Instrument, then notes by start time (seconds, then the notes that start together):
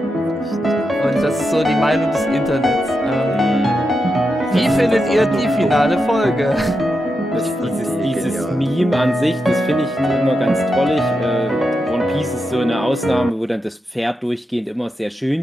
grand piano
Already playing: B4
0.03 G#3
0.15 E3
0.27 E4
0.40 B3
0.52 G#3
0.64 G#3 E5
0.77 E4
0.90 D4 C#5
1.04 B3
1.16 G#3 D5
1.28 E4
1.40 D4 E5
1.53 B3
1.65 A3 F#5
1.78 E4
1.91 C#4 E5
2.03 E4
2.15 A3 C#5
2.27 C#4
2.39 E4
2.51 C#4
2.64 A#3 F#5
2.76 F#4
2.88 E4 D#5
3.02 C#4
3.12 A#3 E5
3.27 F#4
3.39 E4 F#5
3.52 C#4
3.64 B2 G#5
3.78 D#4
3.90 B3 F#5
4.04 F#3
4.15 B2 D#5
4.29 D#4
4.40 B3 B4
4.54 F#3
4.66 C#3 E5
4.81 C#4
4.92 G#3 C#5
5.08 C#4
5.17 C#3 D#5
5.31 G#3
5.45 C#4 E5
5.58 G#3
5.71 A3 F#5
5.84 C#4
5.96 A3 C#5
6.12 C#4
6.24 B2 B4
6.38 B3
6.51 A3 D#5
6.67 F#3
6.80 E3 D#5
6.92 E4
7.05 B3
7.18 G#3
7.32 E3 E5
7.46 E4
7.59 B3
7.73 G#3
7.86 E3
8.00 E4
8.14 B3
8.26 G#3
8.41 E3
8.54 E4
8.67 B3
8.80 G#3
8.93 B2 D#5
9.46 F#3 B3 F#4 C#5
9.71 D#5
9.97 C#3 E5
10.04 F#5
10.10 E5
10.47 F#3 A#3 F#4 C#5
10.59 E5
10.72 F#5
10.86 E5
10.98 B2 D#5
11.22 D#5
11.49 D#3 B3 F#4 B4
11.61 C#5
11.87 D#5
12.00 F#2 B4
12.52 D#3 B3 F#4
13.03 F#2 A#4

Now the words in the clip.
Nicht, nicht nachvollziehen. Und das ist so die Meinung des Internets. Ähm, Hm. Mhm. Wie findet ihr die dumm. finale Folge? Das, dieses die dieses. Meme an sich, das finde ich immer ganz trollig. Äh, One Piece ist so eine Ausnahme, wo dann das Pferd durchgehend immer sehr schön